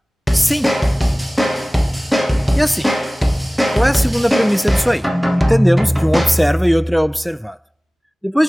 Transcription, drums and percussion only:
0, 0, Header, 1, 2, 480
1, 0, Start_track
1, 0, Tempo, 366748
1, 361, Time_signature, 4, 2, 24, 8
1, 10849, End_track
2, 0, Start_track
2, 0, Title_t, "Drums"
2, 352, Note_on_c, 9, 46, 77
2, 356, Note_on_c, 9, 36, 109
2, 483, Note_off_c, 9, 46, 0
2, 487, Note_off_c, 9, 36, 0
2, 600, Note_on_c, 9, 46, 59
2, 731, Note_off_c, 9, 46, 0
2, 838, Note_on_c, 9, 38, 101
2, 838, Note_on_c, 9, 46, 74
2, 969, Note_off_c, 9, 38, 0
2, 969, Note_off_c, 9, 46, 0
2, 1078, Note_on_c, 9, 36, 89
2, 1083, Note_on_c, 9, 46, 66
2, 1209, Note_off_c, 9, 36, 0
2, 1213, Note_off_c, 9, 46, 0
2, 1318, Note_on_c, 9, 36, 101
2, 1321, Note_on_c, 9, 46, 78
2, 1448, Note_off_c, 9, 36, 0
2, 1452, Note_off_c, 9, 46, 0
2, 1556, Note_on_c, 9, 46, 63
2, 1686, Note_off_c, 9, 46, 0
2, 1801, Note_on_c, 9, 38, 116
2, 1801, Note_on_c, 9, 46, 74
2, 1932, Note_off_c, 9, 38, 0
2, 1932, Note_off_c, 9, 46, 0
2, 2038, Note_on_c, 9, 46, 58
2, 2169, Note_off_c, 9, 46, 0
2, 2280, Note_on_c, 9, 36, 115
2, 2281, Note_on_c, 9, 46, 78
2, 2411, Note_off_c, 9, 36, 0
2, 2412, Note_off_c, 9, 46, 0
2, 2530, Note_on_c, 9, 46, 56
2, 2661, Note_off_c, 9, 46, 0
2, 2769, Note_on_c, 9, 38, 111
2, 2769, Note_on_c, 9, 46, 71
2, 2900, Note_off_c, 9, 38, 0
2, 2900, Note_off_c, 9, 46, 0
2, 3001, Note_on_c, 9, 46, 55
2, 3003, Note_on_c, 9, 36, 88
2, 3132, Note_off_c, 9, 46, 0
2, 3134, Note_off_c, 9, 36, 0
2, 3246, Note_on_c, 9, 36, 105
2, 3248, Note_on_c, 9, 46, 70
2, 3377, Note_off_c, 9, 36, 0
2, 3379, Note_off_c, 9, 46, 0
2, 3491, Note_on_c, 9, 46, 57
2, 3622, Note_off_c, 9, 46, 0
2, 3723, Note_on_c, 9, 38, 99
2, 3723, Note_on_c, 9, 46, 73
2, 3854, Note_off_c, 9, 38, 0
2, 3854, Note_off_c, 9, 46, 0
2, 3966, Note_on_c, 9, 46, 57
2, 4097, Note_off_c, 9, 46, 0
2, 4205, Note_on_c, 9, 46, 80
2, 4208, Note_on_c, 9, 36, 120
2, 4336, Note_off_c, 9, 46, 0
2, 4339, Note_off_c, 9, 36, 0
2, 4444, Note_on_c, 9, 46, 49
2, 4575, Note_off_c, 9, 46, 0
2, 4689, Note_on_c, 9, 38, 97
2, 4689, Note_on_c, 9, 46, 76
2, 4820, Note_off_c, 9, 38, 0
2, 4820, Note_off_c, 9, 46, 0
2, 4918, Note_on_c, 9, 46, 59
2, 4926, Note_on_c, 9, 36, 80
2, 5049, Note_off_c, 9, 46, 0
2, 5057, Note_off_c, 9, 36, 0
2, 5159, Note_on_c, 9, 46, 73
2, 5165, Note_on_c, 9, 36, 102
2, 5290, Note_off_c, 9, 46, 0
2, 5296, Note_off_c, 9, 36, 0
2, 5401, Note_on_c, 9, 46, 70
2, 5532, Note_off_c, 9, 46, 0
2, 5639, Note_on_c, 9, 38, 109
2, 5639, Note_on_c, 9, 46, 76
2, 5770, Note_off_c, 9, 38, 0
2, 5770, Note_off_c, 9, 46, 0
2, 5875, Note_on_c, 9, 46, 58
2, 6006, Note_off_c, 9, 46, 0
2, 6122, Note_on_c, 9, 38, 62
2, 6123, Note_on_c, 9, 36, 111
2, 6253, Note_off_c, 9, 36, 0
2, 6253, Note_off_c, 9, 38, 0
2, 6597, Note_on_c, 9, 48, 70
2, 6727, Note_off_c, 9, 48, 0
2, 6843, Note_on_c, 9, 48, 72
2, 6974, Note_off_c, 9, 48, 0
2, 7077, Note_on_c, 9, 36, 102
2, 7080, Note_on_c, 9, 47, 82
2, 7208, Note_off_c, 9, 36, 0
2, 7210, Note_off_c, 9, 47, 0
2, 7554, Note_on_c, 9, 43, 87
2, 7685, Note_off_c, 9, 43, 0
2, 7792, Note_on_c, 9, 43, 77
2, 7923, Note_off_c, 9, 43, 0
2, 8031, Note_on_c, 9, 38, 103
2, 8031, Note_on_c, 9, 43, 103
2, 8031, Note_on_c, 9, 52, 82
2, 8162, Note_off_c, 9, 38, 0
2, 8162, Note_off_c, 9, 43, 0
2, 8162, Note_off_c, 9, 52, 0
2, 10849, End_track
0, 0, End_of_file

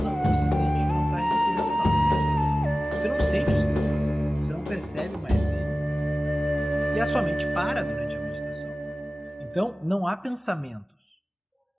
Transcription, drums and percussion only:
0, 0, Header, 1, 4, 480
1, 0, Start_track
1, 0, Tempo, 531915
1, 226, Time_signature, 3, 2, 24, 8
1, 2627, Tempo, 568182
1, 3587, Tempo, 607287
1, 4067, Tempo, 660066
1, 9143, End_track
2, 0, Start_track
2, 0, Title_t, "Frame drum"
2, 228, Note_on_c, 9, 64, 78
2, 318, Note_off_c, 9, 64, 0
2, 468, Note_on_c, 9, 64, 89
2, 558, Note_off_c, 9, 64, 0
2, 1185, Note_on_c, 9, 64, 71
2, 1276, Note_off_c, 9, 64, 0
2, 1431, Note_on_c, 9, 64, 87
2, 1521, Note_off_c, 9, 64, 0
2, 1668, Note_on_c, 9, 64, 101
2, 1758, Note_off_c, 9, 64, 0
2, 1912, Note_on_c, 9, 64, 88
2, 2003, Note_off_c, 9, 64, 0
2, 2636, Note_on_c, 9, 64, 62
2, 2721, Note_off_c, 9, 64, 0
2, 2868, Note_on_c, 9, 64, 81
2, 2953, Note_off_c, 9, 64, 0
2, 3103, Note_on_c, 9, 64, 85
2, 3188, Note_off_c, 9, 64, 0
2, 3347, Note_on_c, 9, 64, 80
2, 3431, Note_off_c, 9, 64, 0
2, 4072, Note_on_c, 9, 64, 69
2, 4145, Note_off_c, 9, 64, 0
2, 4300, Note_on_c, 9, 64, 79
2, 4372, Note_off_c, 9, 64, 0
2, 4541, Note_on_c, 9, 64, 80
2, 4614, Note_off_c, 9, 64, 0
2, 9143, End_track
3, 0, Start_track
3, 0, Title_t, "Riq"
3, 222, Note_on_c, 9, 54, 58
3, 313, Note_off_c, 9, 54, 0
3, 1181, Note_on_c, 9, 54, 52
3, 1271, Note_off_c, 9, 54, 0
3, 1423, Note_on_c, 9, 54, 53
3, 1513, Note_off_c, 9, 54, 0
3, 1661, Note_on_c, 9, 54, 52
3, 1751, Note_off_c, 9, 54, 0
3, 1900, Note_on_c, 9, 54, 49
3, 1990, Note_off_c, 9, 54, 0
3, 2629, Note_on_c, 9, 54, 49
3, 2713, Note_off_c, 9, 54, 0
3, 2859, Note_on_c, 9, 54, 53
3, 2944, Note_off_c, 9, 54, 0
3, 3092, Note_on_c, 9, 54, 57
3, 3177, Note_off_c, 9, 54, 0
3, 3341, Note_on_c, 9, 54, 51
3, 3425, Note_off_c, 9, 54, 0
3, 3828, Note_on_c, 9, 54, 18
3, 3907, Note_off_c, 9, 54, 0
3, 3948, Note_on_c, 9, 54, 16
3, 4027, Note_off_c, 9, 54, 0
3, 4066, Note_on_c, 9, 54, 51
3, 4139, Note_off_c, 9, 54, 0
3, 4296, Note_on_c, 9, 54, 51
3, 4368, Note_off_c, 9, 54, 0
3, 4530, Note_on_c, 9, 54, 81
3, 4602, Note_off_c, 9, 54, 0
3, 9143, End_track
4, 0, Start_track
4, 0, Title_t, "Tombak"
4, 225, Note_on_c, 9, 64, 73
4, 315, Note_off_c, 9, 64, 0
4, 466, Note_on_c, 9, 63, 62
4, 556, Note_off_c, 9, 63, 0
4, 1066, Note_on_c, 9, 62, 27
4, 1156, Note_off_c, 9, 62, 0
4, 1183, Note_on_c, 9, 63, 75
4, 1273, Note_off_c, 9, 63, 0
4, 1418, Note_on_c, 9, 63, 73
4, 1509, Note_off_c, 9, 63, 0
4, 1668, Note_on_c, 9, 64, 83
4, 1758, Note_off_c, 9, 64, 0
4, 1902, Note_on_c, 9, 63, 70
4, 1992, Note_off_c, 9, 63, 0
4, 2507, Note_on_c, 9, 62, 30
4, 2597, Note_off_c, 9, 62, 0
4, 2628, Note_on_c, 9, 63, 67
4, 2713, Note_off_c, 9, 63, 0
4, 2863, Note_on_c, 9, 63, 69
4, 2947, Note_off_c, 9, 63, 0
4, 3098, Note_on_c, 9, 64, 93
4, 3183, Note_off_c, 9, 64, 0
4, 3343, Note_on_c, 9, 63, 67
4, 3427, Note_off_c, 9, 63, 0
4, 3829, Note_on_c, 9, 62, 28
4, 3908, Note_off_c, 9, 62, 0
4, 3957, Note_on_c, 9, 62, 31
4, 4036, Note_off_c, 9, 62, 0
4, 4077, Note_on_c, 9, 63, 58
4, 4149, Note_off_c, 9, 63, 0
4, 4197, Note_on_c, 9, 62, 75
4, 4269, Note_off_c, 9, 62, 0
4, 4312, Note_on_c, 9, 63, 72
4, 4385, Note_off_c, 9, 63, 0
4, 4423, Note_on_c, 9, 62, 97
4, 4496, Note_off_c, 9, 62, 0
4, 4544, Note_on_c, 9, 64, 78
4, 4616, Note_off_c, 9, 64, 0
4, 9143, End_track
0, 0, End_of_file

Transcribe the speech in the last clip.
não, você sente que não está respirando na hora da meditação. Você não sente o seu corpo, você não percebe mais ele. E a sua mente para durante a meditação. Então, não há pensamentos.